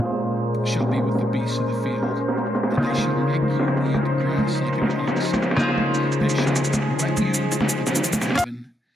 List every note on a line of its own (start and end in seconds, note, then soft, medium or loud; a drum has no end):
0.00 2.77 A#2 medium
0.00 2.77 G#3 medium
0.00 8.35 C#4 medium
0.00 2.79 F4 medium
0.00 2.80 G#4 medium
0.00 5.56 A#4 medium
0.00 8.35 C5 medium
0.00 ride medium
0.00 cabasa soft
0.05 2.80 C5 medium
0.11 snare soft
0.19 ride medium
0.28 ride soft
0.36 ride medium
0.36 cabasa soft
0.54 ride medium
0.54 cabasa soft
0.71 ride medium
0.71 cabasa soft
0.80 snare medium
0.89 snare soft
0.89 ride medium
0.89 cabasa soft
0.97 snare soft
0.97 cabasa medium
1.06 ride medium
1.06 cabasa soft
1.15 snare soft
1.15 cabasa medium
1.24 ride medium
1.41 ride medium
1.41 cabasa soft
1.59 ride medium
1.59 cabasa soft
1.76 ride medium
1.76 cabasa soft
1.94 ride medium
1.94 cabasa soft
2.03 snare soft
2.11 ride medium
2.11 cabasa soft
2.20 ride soft
2.28 snare soft
2.28 ride medium
2.28 cabasa soft
2.37 snare soft
2.37 cabasa medium
2.46 ride medium
2.46 cabasa soft
2.55 snare soft
2.55 cabasa medium
2.63 snare medium
2.63 ride medium
2.63 cabasa soft
2.72 snare soft
2.77 5.55 C#3 medium
2.77 8.35 F3 medium
2.77 5.57 A#3 medium
2.77 5.57 D#4 medium
2.77 8.35 D#4 medium
2.77 ride medium
2.77 cabasa soft
2.81 5.58 F4 medium
2.81 5.59 G#4 medium
2.81 5.59 C5 medium
2.90 snare medium
2.98 ride medium
2.98 high bongo soft
2.98 high conga medium
3.07 ride soft
3.16 ride medium
3.16 high bongo medium
3.16 cabasa soft
3.33 ride medium
3.33 cabasa soft
3.42 high bongo soft
3.42 high conga medium
3.51 ride medium
3.51 cabasa soft
3.59 snare medium
3.59 high bongo medium
3.68 snare soft
3.68 ride medium
3.68 cabasa soft
3.77 snare soft
3.77 cabasa medium
3.85 ride medium
3.85 high bongo soft
3.85 cabasa soft
3.94 snare soft
3.94 high conga medium
3.94 cabasa medium
4.02 ride medium
4.02 high bongo medium
4.20 ride medium
4.20 cabasa soft
4.29 high bongo soft
4.38 ride medium
4.38 high conga medium
4.38 cabasa soft
4.47 high bongo medium
4.55 ride medium
4.55 cabasa soft
4.73 ride medium
4.73 high bongo soft
4.73 cabasa soft
4.82 snare soft
4.82 high conga medium
4.89 ride medium
4.89 high bongo medium
4.89 cabasa soft
4.99 ride soft
5.08 snare soft
5.08 ride medium
5.08 cabasa soft
5.16 snare soft
5.16 high bongo soft
5.16 cabasa medium
5.25 ride medium
5.25 cabasa soft
5.33 snare soft
5.33 high bongo medium
5.33 high conga medium
5.33 cabasa medium
5.42 snare medium
5.42 ride medium
5.42 cabasa soft
5.51 snare soft
5.56 8.35 C#3 medium
5.56 8.36 A#3 medium
5.56 8.35 D#4 medium
5.56 8.36 F4 medium
5.56 8.36 G#4 medium
5.56 ride medium
5.56 cabasa soft
5.60 8.38 G#4 medium
5.60 8.39 C5 medium
5.60 high bongo soft
5.69 snare medium
5.77 ride medium
5.77 high bongo medium
5.77 high conga medium
5.86 ride soft
5.95 ride medium
5.95 cabasa soft
6.04 high bongo soft
6.12 ride medium
6.12 cabasa soft
6.21 high bongo medium
6.21 high conga medium
6.29 ride medium
6.29 cabasa soft
6.38 snare medium
6.47 snare soft
6.47 ride medium
6.47 high bongo medium
6.47 cabasa soft
6.56 snare soft
6.56 cabasa medium
6.64 ride medium
6.64 high bongo medium
6.64 cabasa soft
6.73 snare soft
6.73 high conga medium
6.73 cabasa medium
6.82 ride medium
6.91 high bongo soft
6.99 ride medium
6.99 cabasa soft
7.08 high bongo medium
7.17 ride medium
7.17 high conga medium
7.17 cabasa soft
7.34 ride medium
7.34 high bongo soft
7.34 cabasa soft
7.52 ride medium
7.52 high bongo medium
7.52 cabasa soft
7.60 snare soft
7.60 high conga medium
7.69 ride medium
7.69 cabasa soft
7.78 ride soft
7.78 high bongo soft
7.87 snare soft
7.87 ride medium
7.87 cabasa soft
7.96 snare soft
7.96 high bongo medium
7.96 cabasa medium
8.04 ride medium
8.04 cabasa soft
8.13 snare soft
8.13 high conga medium
8.13 cabasa medium
8.21 snare medium
8.21 ride medium
8.21 high bongo medium
8.21 cabasa soft
8.30 snare soft
8.35 8.44 G#3 medium
8.35 8.44 C#4 medium
8.35 8.44 F4 medium
8.35 8.44 F5 loud
8.35 kick loud
8.35 closed hi-hat medium
8.35 ride medium
8.35 cabasa soft